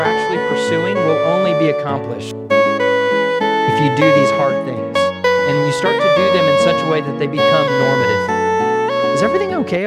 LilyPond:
<<
  \new Staff \with { instrumentName = "Soprano saxophone" } { \time 4/4 \key d \major \tempo 4 = 98 a'8 b'4 cis''16 d''4~ d''16 r4 | \key a \major cis''8 b'4 a'4 cis''4 r8 | cis''8 b'4 ais'16 d''16 cis''4. r8 | cis''8 b'4 a'4 cis''4 r8 | }
  \new Staff \with { instrumentName = "Nylon-string guitar" } { \time 4/4 \key d \major << { <a cis' fis'>16 r16 <a cis' fis'>16 <a cis' fis'>8. <a cis' fis'>8 r16 <a fis'>8. <a cis' fis'>4 | \key a \major <gis cis' e'>16 <gis cis' e'>8. <gis cis' e'>16 r16 <gis cis' e'>8 <cis' e'>8. <gis cis' e'>8 <gis cis' e'>8 <e bes cis'>16~ | <e bes cis'>16 r8 <e cis'>8. <e ais cis'>16 r16 <e ais cis'>8. <e ais cis'>8. <e ais cis'>8 | <a d' fis'>8. <a d' fis'>8. <a d' fis'>16 r16 <a d' fis'>8. <a d' fis'>8. <a d' fis'>8 | } \\ { d4 a,4 d4 a,4 | a,4 e4 a,4 e4 | fis,4 cis4 fis,4 cis4 | b,4 fis,4 b,4 fis,4 | } >> }
>>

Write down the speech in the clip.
actually pursuing will only be accomplished if you do these hard things and you start to do them in such a way that they become normative. Is everything okay